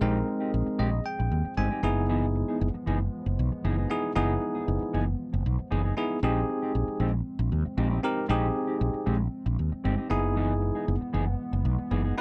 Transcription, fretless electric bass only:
0.01 A#1
0.54 A#1
0.67 muted fretless electric bass stroke
0.79 A#1
1.20 A#1
1.31 D#2
1.45 muted fretless electric bass stroke
1.57 G1
1.83 F#1
2.61 F#1
2.75 muted fretless electric bass stroke
2.87 F#1
3.26 F#1
3.39 B1
3.52 muted fretless electric bass stroke
3.65 F#1
4.16 F#1
4.68 F#1
4.82 muted fretless electric bass stroke
4.94 F#1
5.34 F#1
5.46 B1
5.59 muted fretless electric bass stroke
5.72 F#1
6.23 A#1
6.75 A#1
6.88 muted fretless electric bass stroke
7.00 A#1
7.39 A#1
7.52 D#2
7.66 muted fretless electric bass stroke
7.78 A#1
8.29 A#1
8.81 A#1
8.94 muted fretless electric bass stroke
9.07 A#1
9.46 A#1
9.59 D#2
9.72 muted fretless electric bass stroke
9.85 G1
10.11 F#1
10.88 F#1
11.02 muted fretless electric bass stroke
11.14 F#1
11.53 F#1
11.65 B1
11.79 muted fretless electric bass stroke
11.91 F#1

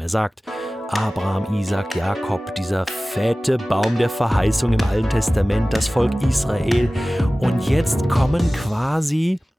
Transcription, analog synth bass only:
4.31 A1
4.68 A1
5.03 A1
5.27 E2
5.51 A1
5.99 C#2
6.23 F#1
6.60 F#1
6.95 F#1
7.20 C#2
7.43 F#2
7.67 E2
7.91 C#2
8.15 B1
8.39 B1

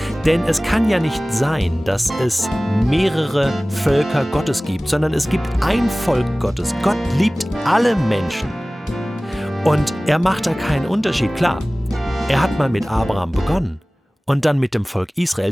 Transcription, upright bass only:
Already playing: G#1
0.24 G1
0.69 D2
1.15 C2
1.60 E2
1.76 C2
1.91 A#1
2.06 F2
2.51 G2
2.97 A2
3.42 G2
3.88 F2
4.33 E2
4.78 D2
5.24 A#1
5.70 G1
6.15 B1
6.60 C2
7.05 F2
7.51 A2
7.96 D3
8.26 muted upright bass stroke
8.42 C3
8.87 A2
9.33 G2
9.78 F2
10.08 muted upright bass stroke
10.23 C2
10.69 D2
11.15 A1
11.60 A#1
12.06 C2
12.51 D2
12.95 F1
13.33 F1

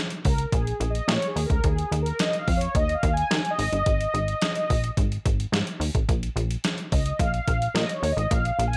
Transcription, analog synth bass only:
0.25 C#2
0.52 A#1
0.80 A#1
1.08 A#2
1.36 D#2
1.50 D2
1.64 D#2
1.91 D#2
2.48 F2
2.75 D#2
3.03 D#2
3.31 D#3
3.58 G#1
3.72 G1
3.86 G#1
4.14 G#1
4.70 A#1
4.97 G#1
5.25 G#1
5.52 G#2
5.80 D#2
5.95 A1
6.09 A#1
6.36 A#1
6.92 C#2
7.19 A#1
7.48 A#1
7.75 A#2
8.03 D#2
8.17 A1
8.31 A#1
8.59 A#1

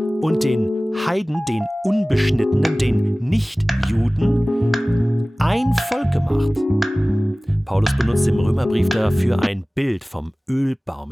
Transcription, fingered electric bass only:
2.13 G#1
2.53 G#2
2.79 G#1
2.91 G#2
3.31 G#1
3.57 G#1
3.69 C2
3.95 G#1
4.21 A#1
4.61 A#2
4.87 A#1
5.00 A#2
5.40 A#1
5.66 A#1
6.04 F#1
6.30 G#1
6.70 G#2
6.96 G#1
7.08 G#2
7.48 G#1
7.74 G#1
7.87 C#2
8.13 F#1
8.39 F#1
8.79 F#2
9.05 F#1
9.17 F#2

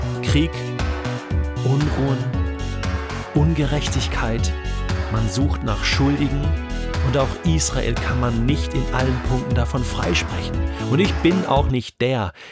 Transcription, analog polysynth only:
Already playing: D4 F#4 B4 D5
0.28 D4 F#4 B4 D5
0.67 D4 F#4 B4 D5
2.33 C#4 F#4 A4 C#5
2.72 C#4 F#4 A4 C#5
4.39 C#4 F#4 A4 C#5
4.77 C#4 F#4 A4 C#5
6.05 C#4 F#4 A4 E5
6.44 B3 E4 G#4 B4
6.82 B3 E4 G#4 B4
8.49 B3 E4 G#4 B4
8.87 B3 E4 G#4 B4
10.54 C#4 E4 A4 C#5
10.92 C#4 E4 A4 C#5

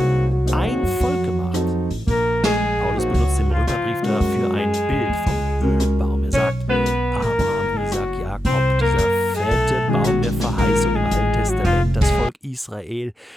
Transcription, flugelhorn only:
Already playing: F#4
0.34 F#4
2.09 A#4
2.45 G#4
2.98 F#4
3.52 F4
3.68 F4
4.03 F#4
4.58 G#4
6.34 C#5
6.69 B4
7.23 A#4
7.77 G#4
7.93 F#4
8.45 C5
8.82 A#4
9.36 A4
9.89 G#4
10.07 F#4
10.59 A#4
10.95 G#4
11.49 F#4
11.66 F4
12.02 G#4

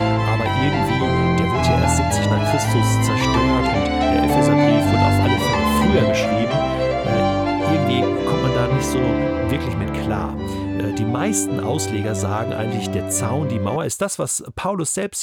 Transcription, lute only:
Already playing: A2 E4 G4 C5
0.46 G2
1.00 F2 E4 G4 C5
1.55 E2
2.10 G#2 D4 E4 B4
2.65 A2
3.19 C3 C4 E4 A4
3.74 D3
4.29 C4 D4 A4
4.84 G2
5.39 D2 B3 D4 G4
5.94 A2
6.49 C3 A3 C4 E4
7.05 G2
7.60 G3 B3 D4 F4
8.15 C3
8.71 D3 C4 E4
9.27 E3
9.82 D3 C4 E4
10.38 G2 B3 D4
10.93 G2
11.48 G2 B3 E4
12.04 G2
12.59 G2
13.13 G2
13.68 G2 C4 E4

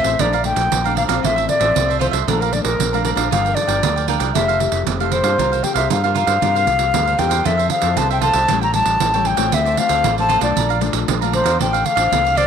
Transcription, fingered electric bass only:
0.05 A1
0.20 A#1
0.57 A#1
0.72 A#1
1.09 A#1
1.24 A1
1.61 A1
1.76 C2
2.13 C2
2.28 A#1
2.64 A#1
2.79 A#1
3.16 A#1
3.31 G1
3.68 G1
3.83 D2
4.20 C2
4.35 F1
4.72 F1
4.87 F1
5.23 G2
5.38 C2
5.75 C2
5.90 G2
6.27 G2
6.42 G2
6.67 C2
6.94 D2
7.19 E2
7.46 F2
7.82 F2
7.97 C2
8.34 C2
8.50 A1
8.86 A1
9.01 A1
9.38 A1
9.53 D2
9.90 D2
10.04 A1
10.41 B1
10.56 A#1
10.93 A#1
11.08 A#1
11.45 E2
11.60 A1
11.97 A1
12.12 C2

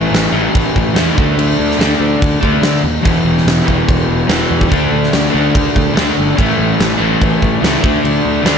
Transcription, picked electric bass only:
0.11 A1
0.32 A1
0.55 A1
0.76 A1
0.94 E2
1.18 D2
1.37 D2
1.59 D2
1.79 D2
2.00 D2
2.22 D2
2.42 D2
2.62 D2
2.83 D#2
3.06 E1
3.25 E1
3.45 E1
3.69 E1
3.89 E1
4.08 E1
4.29 E1
4.51 E2
4.72 D2
4.92 D2
5.13 D2
5.35 D2
5.55 D2
5.76 D2
5.97 D2
6.18 G1
6.39 A1
6.58 A1
6.80 A1
7.00 A1
7.22 A1
7.42 A1
7.62 C#2
7.83 D2
8.04 D2
8.25 D2
8.45 D2

